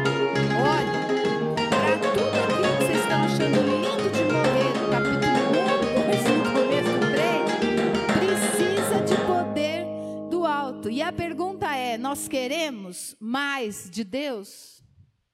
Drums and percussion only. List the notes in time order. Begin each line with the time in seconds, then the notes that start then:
1.72 riq
2.02 riq
2.33 riq
2.63 riq
2.93 riq
3.23 riq
3.53 riq
3.83 riq
4.13 riq
4.44 riq
4.59 riq
4.74 riq
5.05 riq
5.20 riq
5.35 riq
5.66 riq
5.96 riq
6.25 riq
6.55 riq
6.86 riq
7.16 riq
7.47 riq
7.77 riq
8.09 riq
8.42 riq
8.77 riq
8.94 riq
9.11 riq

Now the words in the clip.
olha, para tudo aquilo que vocês estão achando lindo de morrer, no capítulo 1, 2 e no começo do 3, precisa de poder do alto. E a pergunta é: nós queremos mais de Deus?